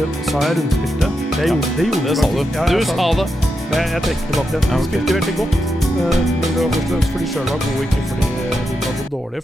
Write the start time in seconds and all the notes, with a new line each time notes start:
Already playing: D2 D3 A3 B3 E4 F#4
0.13 D3 A3 B3 D4 F#4, ride, shaker
0.27 D2, cross-stick, shaker
0.41 D3 A3 B3 F#4, cross-stick, ride, tambourine, shaker
0.56 shaker
0.71 D2 D3 A3 B3 E4 F#4, kick, ride, shaker
0.86 shaker
1.01 A3 B3 C#4 E4 F#4, kick, ride, shaker
1.18 A3 B3 F#4, shaker
1.32 D2 D3 A3 B3 F#4, cross-stick, ride, shaker
1.47 B3 F#4, shaker
1.51 A3
1.62 D3 A3 B3 F#4, cross-stick, ride, tambourine, shaker
1.77 shaker
1.92 D3 A3 B3 C#4 F#4, cross-stick, ride, shaker
2.08 A3 B3 F#4, shaker
2.21 B1 B2 D3 E3 A3 C#4 D#4 F#4, kick, ride, shaker
2.30 E4
2.38 shaker
2.53 E3 A3 F#4, ride, shaker
2.67 B1, kick, cross-stick, shaker
2.81 B2 E3 A3 D4 F#4, cross-stick, ride, tambourine, shaker
2.97 shaker
3.11 B1 E3 A3 C#4 D4 E4, kick, ride, shaker
3.15 F#4
3.27 shaker
3.41 A3 C#4 D4 E4, kick, ride, shaker
3.57 A3 D4 F#4, shaker
3.72 B1 E3 A3 D4 F#4, cross-stick, ride, shaker
3.86 A3 D4 F#4, shaker
4.01 D2 B2 E3 A3 D4 F#4, cross-stick, ride, tambourine, shaker
4.18 shaker
4.31 B1 E3 A3 D4 F#4, cross-stick, ride, shaker
4.47 A1 A3 D4 F#4, shaker
4.62 E2 E3 G3 B3 D4 F#4 G4, kick, ride, shaker
4.66 E4
4.78 shaker
4.91 E3 B3 D4 G4, ride, shaker
5.07 E2, cross-stick, shaker
5.21 E3 B3 D4 G4, cross-stick, ride, tambourine, shaker
5.37 shaker
5.51 E2 E3 G3 B3 D4 E4 F#4 G4, kick, ride, shaker
5.67 shaker
5.81 D3 G3 B3 C#4 F#4, kick, ride, shaker
5.96 B3 D4 G4, shaker
6.10 E2 E3 B3 D4 G4, cross-stick, ride, shaker
6.27 B3 D4 G4, shaker
6.41 E3 B3 D4 G4, cross-stick, ride, tambourine, shaker
6.57 shaker
6.71 A1 E3 G3 B3 C#4 E4, cross-stick, ride, shaker
6.86 G3 C#4 E4, shaker
7.01 A2 E3 G3 C#4 E4, kick, ride, shaker
7.18 shaker
7.31 E3 G3 C#4 E4, ride, shaker
7.46 A1, cross-stick, shaker
7.61 A2 E3 G3 C#4 E4, cross-stick, ride, tambourine, shaker
7.76 shaker
7.90 A1 E3 G3 B3 C#4 E4, kick, ride, shaker
7.94 E4
8.07 shaker
8.20 G3 B3 C#4 E4, kick, ride, shaker
8.36 G3 C#4 E4, shaker
8.52 A1 E3 G3 C#4 E4, cross-stick, ride, shaker
8.66 C#4 E4, shaker
8.70 G3
8.82 A2 E3 G3 C#4 E4, cross-stick, ride, tambourine, shaker
8.97 shaker